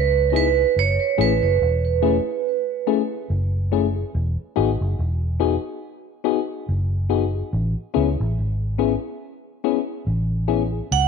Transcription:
Already playing: fingered electric bass C#2, vibraphone B4
0.32 fm electric piano B3 D#4 E4 G#4
0.36 vibraphone B4
0.58 fm electric piano E4 G#4
0.76 fingered electric bass F#1, vibraphone C#5
1.18 fingered electric bass A1, fm electric piano A3 C#4 E4 G#4, vibraphone B4
1.43 fingered electric bass F#1
1.62 fingered electric bass E1
2.02 fm electric piano A3 C#4 E4 G#4
2.87 fm electric piano A3 C#4 E4 G#4
3.30 fingered electric bass F#1
3.72 fm electric piano A3 C#4 E4 G#4
3.96 fm electric piano E4 G#4
4.15 fingered electric bass E1
4.56 fingered electric bass G#1, fm electric piano B3 D#4 F#4 G#4
4.81 fingered electric bass F#1
4.99 fingered electric bass E1
5.40 fm electric piano B3 D#4 F#4 G#4
6.24 fm electric piano B3 D#4 F#4 G#4
6.69 fingered electric bass F#1
7.09 fm electric piano B3 D#4 F#4 G#4
7.35 fm electric piano F#4 G#4
7.53 fingered electric bass A1
7.94 fingered electric bass C#2, fm electric piano B3 C#4 E4 G#4
8.20 fingered electric bass A1
8.38 fingered electric bass G#1
8.78 fm electric piano B3 C#4 E4 G#4
9.64 fm electric piano B3 C#4 E4 G#4
10.07 fingered electric bass A1
10.48 fm electric piano B3 C#4 E4 G#4
10.72 fm electric piano E4 G#4
10.91 fingered electric bass C#2, vibraphone F#5

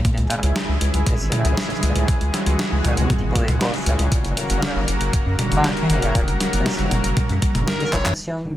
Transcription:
0.05 analog synth pad C#3 E3 G#3 E4 G#4, kick, closed hi-hat
0.18 analog synth bass C#2, closed hi-hat
0.30 closed hi-hat
0.43 analog synth bass C#2, closed hi-hat
0.56 snare, closed hi-hat
0.69 analog synth bass C#2
0.81 analog synth bass C#2, closed hi-hat
0.94 analog synth bass C#2, closed hi-hat
1.06 kick, closed hi-hat
1.19 analog synth bass G#1
1.32 closed hi-hat, mid tom
1.45 analog synth bass C#2, closed hi-hat
1.57 snare, closed hi-hat
1.70 closed hi-hat
1.83 analog synth bass C#2, closed hi-hat
1.96 analog synth bass C#2, closed hi-hat
2.08 analog synth pad F#4, kick, closed hi-hat
2.21 analog synth bass C#2, closed hi-hat
2.34 snare, closed hi-hat
2.46 analog synth bass C#2, closed hi-hat
2.59 snare, closed hi-hat
2.72 analog synth bass C#2
2.85 analog synth bass C#2, closed hi-hat, mid tom
2.97 analog synth bass C#2, closed hi-hat
3.10 kick, closed hi-hat, mid tom
3.23 analog synth bass G#1
3.35 kick, closed hi-hat
3.48 analog synth bass C#2, closed hi-hat, mid tom
3.61 snare, closed hi-hat
3.74 closed hi-hat
3.86 analog synth bass C#2, closed hi-hat
3.99 analog synth bass C#2, closed hi-hat
4.12 analog synth pad F#3 A#3 F#4 A#4, kick, closed hi-hat
4.25 analog synth bass F#1, closed hi-hat
4.37 closed hi-hat
4.50 analog synth bass F#1, closed hi-hat
4.62 snare, closed hi-hat
4.75 analog synth bass F#1
4.88 analog synth bass F#1, closed hi-hat
5.01 analog synth bass F#1, closed hi-hat
5.13 kick, closed hi-hat
5.26 analog synth bass F#2
5.39 closed hi-hat, mid tom
5.51 analog synth bass F#1, closed hi-hat
5.64 snare, closed hi-hat
5.77 closed hi-hat
5.90 analog synth bass F#1, closed hi-hat
6.02 analog synth bass F#1, closed hi-hat
6.15 kick, closed hi-hat
6.28 analog synth bass F#1, closed hi-hat
6.40 snare, closed hi-hat
6.53 analog synth bass F#1, closed hi-hat
6.66 snare, closed hi-hat
6.79 analog synth bass F#1, closed hi-hat
6.91 analog synth bass F#1, closed hi-hat, mid tom
7.04 analog synth bass F#1, closed hi-hat
7.17 kick, closed hi-hat, mid tom
7.29 analog synth bass F#2, closed hi-hat
7.42 kick, closed hi-hat
7.55 analog synth bass F#1, closed hi-hat, mid tom
7.68 lead electric guitar A#4, snare, closed hi-hat
7.80 closed hi-hat
7.93 analog synth bass F#1, lead electric guitar C#5, kick, clap, closed hi-hat
8.06 analog synth bass F#2, clap, closed hi-hat

